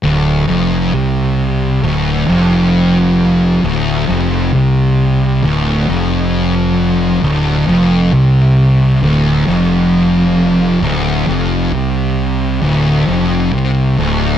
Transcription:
<<
  \new Staff \with { instrumentName = "Distorted electric guitar" } { \clef bass \time 4/4 \key d \minor \tempo 4 = 67 d,8 f,8 c4 d,8 f,4. | d,8 f,8 c4 d,8 f,4. | d,8 f,8 c4 d,8 f,4. | d,8 f,8 c4 d,8 f,8 c8 d,8 | }
  \new Staff \with { instrumentName = "Distorted electric guitar" } { \clef bass \time 4/4 \key d \minor d,8 f,8 c4 d,8 f,4. | d,8 f,8 c4 d,8 f,4. | d,8 f,8 c4 d,8 f,4. | d,8 f,8 c4 d,8 f,8 c8 d,8 | }
  \new Staff \with { instrumentName = "Fingered electric bass" } { \clef bass \time 4/4 \key d \minor d,,8 f,,8 c,4 d,,8 f,,4. | d,,8 f,,8 c,4 d,,8 f,,4. | d,,8 f,,8 c,4 d,,8 f,,4. | d,,8 f,,8 c,4 d,,8 f,,8 c,8 d,,8 | }
>>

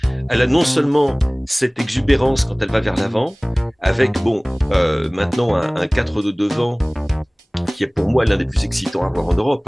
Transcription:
<<
  \new Staff \with { instrumentName = "Analog synth bass" } { \clef bass \time 4/4 \key ees \major \tempo 4 = 102 c,8 c,8 c8 r16 c,16 c,8 r8. g,,16 g,,16 aes,,16 | bes,,8 bes,,8 bes,8 r16 bes,,16 bes,16 r16 bes,16 aes,16 f,16 r16 c,16 d,16 | ees,8. f,16 r16 ees,16 ees8 ees,8 r8 ees16 r16 ees,16 d,16 | ees,16 r8 f,16 r8 ees,8 c,8 bes,,8 r16 c,16 aes,,16 bes,,16 | }
  \new DrumStaff \with { instrumentName = "Drums" } \drummode { \time 4/4 <hh bd>8 hh8 <hc hh sn>8 hho16 hh16 <hh bd>8 hh8 <hc hh sn>8 <hh bd>16 hh16 | <hh bd>8 hh8 <hc hh sn>8 hho16 hh16 <hh bd>8 <hh bd>8 <hc hh sn>8 hho16 bd16 | <hh bd>8 hh8 <hc hh sn>8 hh16 hh16 <hh bd>8 hh8 <hc hh sn>8 <hho bd>8 | <hh bd>8 hh8 <hc hh sn>8 hh8 <hh bd>8 <hh bd>8 <hc hh sn>8 hho16 <hh bd>16 | }
>>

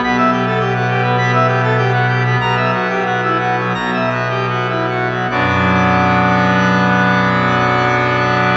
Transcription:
<<
  \new Staff \with { instrumentName = "Pipe organ" } { \time 4/4 \key b \minor \tempo 4 = 84 b''16 e''16 g'16 a'16 g'16 fis'16 g'16 b16 b''16 e''16 g'16 a'16 g'16 fis'16 g'16 b16 | ais''16 e''16 fis'16 g'16 fis'16 e'16 fis'16 fis16 ais''16 e''16 fis'16 g'16 fis'16 e'16 fis'16 fis16 | <b,, fis, fis b d' fis'>1 | }
  \new Staff \with { instrumentName = "Pipe organ" } { \clef bass \time 4/4 \key b \minor << { b,2 b16 r4. r16 | b,2 b,2 | r1 | } \\ { b,,1 | b,,2 b,,2 | r1 | } >> }
>>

